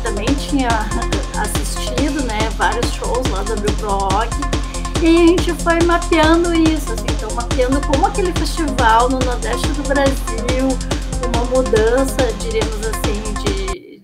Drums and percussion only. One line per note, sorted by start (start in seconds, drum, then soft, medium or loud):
0.06 open hi-hat medium
0.06 shaker medium
0.17 closed hi-hat medium
0.27 kick loud
0.27 snare loud
0.27 closed hi-hat medium
0.27 shaker medium
0.38 closed hi-hat soft
0.38 closed hi-hat medium
0.48 open hi-hat loud
0.48 shaker medium
0.59 closed hi-hat medium
0.70 kick loud
0.70 snare loud
0.70 closed hi-hat medium
0.70 shaker loud
0.80 closed hi-hat soft
0.80 closed hi-hat medium
0.91 kick medium
0.91 open hi-hat loud
0.91 shaker medium
1.02 closed hi-hat medium
1.12 kick loud
1.12 snare loud
1.12 closed hi-hat medium
1.12 shaker medium
1.23 closed hi-hat medium
1.34 open hi-hat loud
1.34 shaker medium
1.44 snare medium
1.44 closed hi-hat medium
1.55 kick loud
1.55 snare loud
1.55 closed hi-hat medium
1.55 shaker medium
1.66 snare medium
1.66 closed hi-hat medium
1.76 open hi-hat loud
1.76 shaker medium
1.87 closed hi-hat medium
1.98 kick loud
1.98 snare loud
1.98 closed hi-hat medium
1.98 crash medium
1.98 shaker medium
2.08 closed hi-hat medium
2.08 closed hi-hat soft
2.19 open hi-hat loud
2.19 shaker medium
2.29 closed hi-hat medium
2.40 kick loud
2.40 snare loud
2.40 closed hi-hat medium
2.40 shaker medium
2.51 closed hi-hat medium
2.51 closed hi-hat soft
2.61 snare medium
2.61 open hi-hat loud
2.61 shaker medium
2.72 closed hi-hat medium
2.83 kick loud
2.83 snare loud
2.83 closed hi-hat medium
2.83 shaker medium
2.93 snare medium
2.93 closed hi-hat medium
3.04 open hi-hat loud
3.04 shaker medium
3.15 closed hi-hat medium
3.25 kick loud
3.25 snare loud
3.25 closed hi-hat medium
3.25 shaker medium
3.36 snare soft
3.36 closed hi-hat medium
3.46 open hi-hat loud
3.46 shaker medium
3.57 closed hi-hat medium
3.67 kick loud
3.67 snare loud
3.67 closed hi-hat medium
3.67 shaker medium
3.78 closed hi-hat medium
3.78 closed hi-hat soft
3.89 open hi-hat loud
3.89 shaker medium
4.00 closed hi-hat medium
4.10 kick loud
4.10 snare loud
4.10 closed hi-hat medium
4.10 shaker medium
4.21 closed hi-hat soft
4.21 closed hi-hat medium
4.32 kick medium
4.32 open hi-hat loud
4.32 shaker medium
4.42 closed hi-hat medium
4.53 kick loud
4.53 snare loud
4.53 closed hi-hat medium
4.53 shaker medium
4.64 closed hi-hat medium
4.74 open hi-hat loud
4.74 shaker medium
4.85 snare soft
4.85 closed hi-hat medium
4.95 kick loud
4.95 snare loud
4.95 closed hi-hat medium
4.95 shaker loud
5.06 snare medium
5.06 closed hi-hat medium
5.17 open hi-hat loud
5.17 shaker medium
5.27 closed hi-hat medium
5.38 kick loud
5.38 snare loud
5.38 closed hi-hat medium
5.38 shaker medium
5.49 closed hi-hat soft
5.49 closed hi-hat medium
5.59 open hi-hat loud
5.59 shaker medium
5.70 closed hi-hat medium
5.80 kick loud
5.80 snare loud
5.80 closed hi-hat medium
5.80 shaker medium
5.91 closed hi-hat medium
5.91 closed hi-hat soft
6.02 snare medium
6.02 open hi-hat loud
6.02 shaker medium
6.13 closed hi-hat medium
6.23 kick loud
6.23 snare loud
6.23 closed hi-hat medium
6.23 shaker medium
6.34 snare medium
6.34 closed hi-hat medium
6.44 open hi-hat loud
6.44 shaker medium
6.55 closed hi-hat medium
6.66 kick loud
6.66 snare loud
6.66 closed hi-hat medium
6.66 shaker medium
6.76 snare medium
6.76 closed hi-hat medium
6.87 open hi-hat loud
6.87 shaker medium
6.98 closed hi-hat medium
7.08 kick loud
7.08 snare loud
7.08 closed hi-hat medium
7.08 shaker loud
7.19 closed hi-hat medium
7.19 closed hi-hat soft
7.30 open hi-hat loud
7.30 shaker medium
7.40 closed hi-hat medium
7.51 kick loud
7.51 snare loud
7.51 closed hi-hat medium
7.51 shaker medium
7.62 closed hi-hat medium
7.62 closed hi-hat soft
7.72 kick medium
7.72 open hi-hat loud
7.72 shaker medium
7.83 closed hi-hat medium
7.93 kick loud
7.93 snare loud
7.93 closed hi-hat medium
7.93 shaker medium
8.04 closed hi-hat medium
8.14 open hi-hat loud
8.14 shaker medium
8.25 snare soft
8.25 closed hi-hat medium
8.36 kick loud
8.36 snare loud
8.36 closed hi-hat medium
8.36 shaker medium
8.47 snare medium
8.47 closed hi-hat medium
8.57 open hi-hat loud
8.57 shaker medium
8.68 closed hi-hat medium
8.78 kick loud
8.78 snare loud
8.78 closed hi-hat medium
8.78 shaker medium
8.89 closed hi-hat medium
8.89 closed hi-hat soft
8.99 open hi-hat loud
8.99 shaker medium
9.10 closed hi-hat medium
9.21 kick loud
9.21 snare loud
9.21 closed hi-hat medium
9.21 shaker medium
9.31 closed hi-hat soft
9.31 closed hi-hat medium
9.42 snare soft
9.42 open hi-hat loud
9.42 shaker medium
9.53 closed hi-hat medium
9.64 kick loud
9.64 snare loud
9.64 closed hi-hat medium
9.64 shaker medium
9.74 snare medium
9.74 closed hi-hat medium
9.85 open hi-hat loud
9.85 shaker medium
9.96 closed hi-hat medium
10.06 kick loud
10.06 snare loud
10.06 closed hi-hat medium
10.06 shaker medium
10.17 snare soft
10.17 closed hi-hat medium
10.27 open hi-hat loud
10.27 shaker medium
10.38 closed hi-hat medium
10.49 kick loud
10.49 snare loud
10.49 closed hi-hat medium
10.49 shaker medium
10.59 closed hi-hat soft
10.59 closed hi-hat medium
10.70 open hi-hat loud
10.70 shaker medium
10.81 closed hi-hat medium
10.91 kick loud
10.91 snare loud
10.91 closed hi-hat medium
10.91 shaker medium
11.02 closed hi-hat soft
11.02 closed hi-hat medium
11.12 kick medium
11.12 open hi-hat loud
11.12 shaker medium
11.23 closed hi-hat medium
11.34 kick loud
11.34 snare loud
11.34 closed hi-hat medium
11.34 shaker medium
11.44 closed hi-hat medium
11.55 open hi-hat loud
11.55 shaker medium
11.66 snare soft
11.66 closed hi-hat medium
11.76 kick loud
11.76 snare loud
11.76 closed hi-hat medium
11.76 shaker medium
11.87 snare medium
11.87 closed hi-hat medium
11.98 open hi-hat loud
11.98 shaker medium
12.08 closed hi-hat medium
12.19 kick loud
12.19 snare loud
12.19 closed hi-hat medium
12.19 shaker medium
12.29 closed hi-hat soft
12.29 closed hi-hat medium
12.40 open hi-hat loud
12.40 shaker medium
12.51 closed hi-hat medium
12.61 kick loud
12.61 snare loud
12.61 closed hi-hat medium
12.61 shaker medium
12.72 closed hi-hat medium
12.72 closed hi-hat soft
12.83 snare soft
12.83 open hi-hat loud
12.83 shaker medium
12.93 closed hi-hat medium
13.03 kick loud
13.03 snare loud
13.03 closed hi-hat medium
13.03 shaker medium
13.15 snare medium
13.15 closed hi-hat medium
13.25 open hi-hat loud
13.25 shaker medium
13.36 closed hi-hat medium
13.46 kick loud
13.46 snare loud
13.46 closed hi-hat medium
13.46 shaker medium
13.57 snare soft
13.57 closed hi-hat medium
13.68 open hi-hat loud
13.68 shaker medium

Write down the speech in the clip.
também tinha assistido, né, vários shows lá do Abril Pro Rock. E a gente foi mapeando isso, assim, então mapeando como aquele festival no Nordeste do Brasil, com uma mudança, diríamos assim, de,